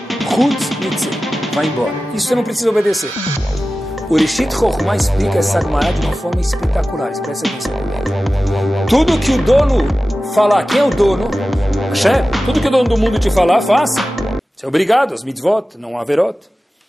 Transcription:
Already playing: supersaw synth A#2 A3 G4, riser
0.10 cello A#3, snare
0.21 cello D3, snare
0.30 snare, closed hi-hat
0.41 cello D3, snare
0.51 cello C4, snare
0.61 cello D3, snare
0.71 cello D3, snare, open hi-hat
0.82 cello C4, snare
0.92 cello D3, snare
1.02 cello D3, snare
1.12 cello D3, snare, closed hi-hat
1.23 cello C4, snare
1.32 cello D3, snare
1.43 cello D3, snare, closed hi-hat
1.53 cello D4, snare, closed hi-hat
1.63 cello D3, snare
1.73 cello D3
1.84 cello D4
1.94 cello D3
2.04 cello D3
2.14 cello D3
2.25 cello C4
2.35 cello D3
2.55 reverse cymbal
3.16 high tom
3.27 mid tom
3.37 wobble bass G1, supersaw synth A#2 A3 G4, kick, crash, impact
3.57 brass ensemble G3 D4 G4, closed hi-hat
3.98 brass ensemble G3 D4 G4, cross-stick, open hi-hat
4.18 snare, closed hi-hat
4.39 wobble bass G1, cross-stick, closed hi-hat
4.79 wobble bass G2, cross-stick, open hi-hat
5.00 kick
5.20 brass ensemble G3 D4 G4, closed hi-hat
5.61 wobble bass A#1, brass ensemble G3 D4 G4, kick, cross-stick, open hi-hat
5.82 detuned saw bass G1, snare, closed hi-hat
6.02 snare, closed hi-hat
6.12 cross-stick
6.33 kick
6.43 open hi-hat
6.53 cross-stick
6.63 wobble bass G1, kick
6.83 brass ensemble G3 D4 G4, closed hi-hat
7.24 brass ensemble G3 D4 G4, cross-stick, open hi-hat
7.45 snare, closed hi-hat
7.65 wobble bass G1, cross-stick, closed hi-hat
8.06 wobble bass G2, cross-stick, open hi-hat
8.26 kick
8.47 brass ensemble G3 D4 G4, closed hi-hat
8.88 wobble bass A#1, brass ensemble G3 D4 G4, kick, cross-stick, open hi-hat
9.08 detuned saw bass G1, snare, closed hi-hat
9.28 snare, closed hi-hat
9.39 cross-stick
9.59 kick
9.69 open hi-hat
9.80 cross-stick
9.90 wobble bass G1, supersaw synth C4, kick
10.10 brass ensemble G3 D4 G4, closed hi-hat
10.51 brass ensemble G3 D4 G4, cross-stick, open hi-hat
10.71 snare, clap, closed hi-hat
10.92 wobble bass G1, cross-stick, closed hi-hat
11.32 wobble bass G2, cross-stick, open hi-hat
11.53 kick
11.73 brass ensemble G3 D4 G4, closed hi-hat
12.14 wobble bass A#1, brass ensemble G3 D4 G4, kick, cross-stick, open hi-hat
12.35 detuned saw bass G1, snare, clap, closed hi-hat
12.55 snare, closed hi-hat
12.65 cross-stick
12.86 kick
12.96 open hi-hat
13.06 cross-stick
13.16 wobble bass G1, kick
13.37 brass ensemble G3 D4 G4, closed hi-hat
13.77 brass ensemble G3 D4 G4, cross-stick, open hi-hat
13.98 snare, clap, closed hi-hat
14.18 wobble bass G1, cross-stick, closed hi-hat

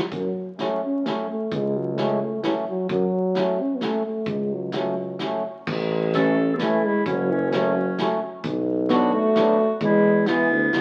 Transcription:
0.11 tuba F#2, euphonium F#3, kick, closed hi-hat
0.57 accordion F#3 A3 C#4, snare, closed hi-hat
0.84 euphonium C#4
1.03 accordion F#3 A3 C#4, euphonium A3, snare, closed hi-hat
1.31 euphonium A3
1.52 tuba C#2, euphonium G#3, kick, closed hi-hat
1.76 euphonium F#3
1.94 accordion F#3 A3 C#4, euphonium A3
1.98 euphonium G#3, snare, closed hi-hat
2.23 euphonium A3
2.42 euphonium E3, accordion F#3 A3 C#4, snare, closed hi-hat
2.69 euphonium F#3
2.89 tuba F#2, euphonium F#3, kick, closed hi-hat
3.35 accordion F#3 A3 C#4, snare, closed hi-hat
3.62 euphonium C#4
3.76 euphonium B3
3.81 accordion F#3 A3 C#4, euphonium A3, snare, closed hi-hat
4.06 euphonium A3
4.26 tuba C#2, euphonium G#3, kick, closed hi-hat
4.53 euphonium F#3
4.72 accordion F#3 A3 C#4, euphonium F#3, snare, closed hi-hat
5.19 accordion F#3 A3 C#4, snare, closed hi-hat
5.67 tuba A1, kick, crash
6.13 accordion E3 A3 C#4, euphonium C#4, clarinet A4, snare, closed hi-hat
6.54 euphonium B3, clarinet G#4
6.58 accordion E3 A3 C#4, clarinet E4, snare, closed hi-hat
6.62 euphonium A3
6.85 euphonium G#3, clarinet E4
7.06 tuba F#1, euphonium F#3, clarinet C#4, kick, closed hi-hat
7.31 euphonium E3, clarinet C#4
7.51 accordion F#3 A3 C#4, euphonium F#3, clarinet C#4, snare, closed hi-hat
7.97 accordion F#3 A3 C#4, snare, closed hi-hat
8.44 tuba B1, kick, closed hi-hat
8.89 accordion F#3 B3 D4, euphonium B3, clarinet F#4, snare, closed hi-hat
9.13 euphonium A3, clarinet F#4
9.34 accordion F#3 B3 D4, snare, closed hi-hat
9.81 tuba E2, euphonium G#3, clarinet E4, kick, closed hi-hat
10.25 accordion E3 G#3 B3, euphonium E3, clarinet B3, snare, closed hi-hat
10.51 tuba D2
10.73 tuba C#2, accordion E3 G#3 B3, snare, closed hi-hat

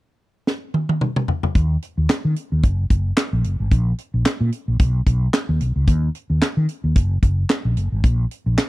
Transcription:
0.47 snare
0.74 high tom
0.89 high tom
1.01 mid tom
1.16 mid tom
1.28 floor tom
1.43 floor tom
1.55 fretless electric bass D#2, kick, closed hi-hat
1.82 closed hi-hat
1.97 fretless electric bass D#2
2.09 muted fretless electric bass stroke, snare, clap, closed hi-hat
2.25 fretless electric bass D#3
2.36 closed hi-hat
2.52 fretless electric bass D#2
2.63 fretless electric bass F#1, kick, closed hi-hat
2.90 fretless electric bass F#1, kick, closed hi-hat
3.17 snare, clap, closed hi-hat
3.33 fretless electric bass A#1
3.44 closed hi-hat
3.60 fretless electric bass G#1
3.71 fretless electric bass A#1, kick, closed hi-hat
3.98 closed hi-hat
4.14 fretless electric bass A#1
4.25 snare, clap, closed hi-hat
4.40 fretless electric bass A#2
4.52 closed hi-hat
4.68 fretless electric bass A#1
4.79 fretless electric bass B1, kick, closed hi-hat
5.06 fretless electric bass B1, kick, closed hi-hat
5.34 snare, clap, closed hi-hat
5.49 fretless electric bass D#2
5.61 fretless electric bass B1, closed hi-hat
5.76 fretless electric bass C#2
5.88 fretless electric bass D#2, kick, closed hi-hat
6.15 closed hi-hat
6.30 fretless electric bass D#2
6.42 muted fretless electric bass stroke, snare, clap, closed hi-hat
6.57 fretless electric bass D#3
6.69 closed hi-hat
6.84 fretless electric bass D#2
6.96 fretless electric bass F#1, kick, closed hi-hat
7.22 fretless electric bass F#1, kick, closed hi-hat
7.50 snare, clap, closed hi-hat
7.65 fretless electric bass A#1
7.77 fretless electric bass F#1, closed hi-hat
7.92 fretless electric bass G#1
8.04 fretless electric bass A#1, kick, closed hi-hat
8.31 closed hi-hat
8.46 fretless electric bass A#1
8.58 snare, clap, closed hi-hat

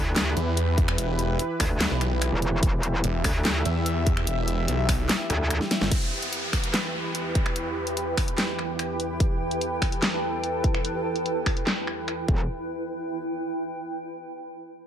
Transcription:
Already playing: wobble bass D2, analog synth pad E3 E4 G4 B4
0.16 snare, clap, closed hi-hat
0.37 detuned saw bass E2, closed hi-hat
0.57 closed hi-hat
0.78 kick, closed hi-hat
0.88 finger snap
0.98 detuned saw bass E1, closed hi-hat
1.19 closed hi-hat
1.39 closed hi-hat
1.60 wobble bass D2, finger snap, kick, open hi-hat
1.80 snare, clap, closed hi-hat
1.91 detuned saw bass B1
2.01 finger snap, closed hi-hat
2.22 finger snap, closed hi-hat
2.32 wobble bass E1
2.42 closed hi-hat
2.63 wobble bass E1, analog synth pad E5, kick, closed hi-hat
2.83 closed hi-hat
3.04 detuned saw bass E1, closed hi-hat
3.24 wobble bass D2, finger snap, kick, open hi-hat
3.45 snare, clap, closed hi-hat
3.65 detuned saw bass E2, closed hi-hat
3.86 closed hi-hat
4.07 kick, closed hi-hat
4.17 finger snap
4.27 detuned saw bass E1, closed hi-hat
4.48 closed hi-hat
4.68 detuned saw bass B1, closed hi-hat
4.89 finger snap, kick, open hi-hat
5.09 snare, clap, closed hi-hat
5.30 wobble bass D2, finger snap, closed hi-hat
5.50 finger snap, closed hi-hat
5.61 snare
5.71 snare, closed hi-hat
5.81 detuned saw bass G1, snare
5.91 analog synth pad E2 E3 G4 B4, ambient pad E4, kick, closed hi-hat, crash, downlifter
6.19 ambient pad B4, closed hi-hat
6.33 closed hi-hat
6.53 finger snap, kick, open hi-hat
6.64 closed hi-hat
6.74 snare, clap, closed hi-hat
6.93 ambient pad G5
7.15 closed hi-hat
7.35 kick, closed hi-hat
7.46 finger snap
7.56 closed hi-hat
7.87 closed hi-hat
7.97 closed hi-hat
8.17 finger snap, kick, open hi-hat
8.28 closed hi-hat
8.38 snare, clap, closed hi-hat
8.59 finger snap
8.79 finger snap, closed hi-hat
9.00 closed hi-hat
9.20 analog synth pad A4, kick, closed hi-hat
9.51 closed hi-hat
9.61 closed hi-hat
9.82 finger snap, kick, open hi-hat
9.92 closed hi-hat
10.02 snare, clap, closed hi-hat
10.44 closed hi-hat
10.64 kick, closed hi-hat
10.75 finger snap
10.85 closed hi-hat
11.16 closed hi-hat
11.26 closed hi-hat
11.46 finger snap, kick, open hi-hat
11.57 closed hi-hat
11.67 snare, clap, closed hi-hat
11.87 finger snap
12.08 finger snap, closed hi-hat
12.28 wobble bass E1, ambient pad E4, kick
12.35 ambient pad B4
12.61 ambient pad G5

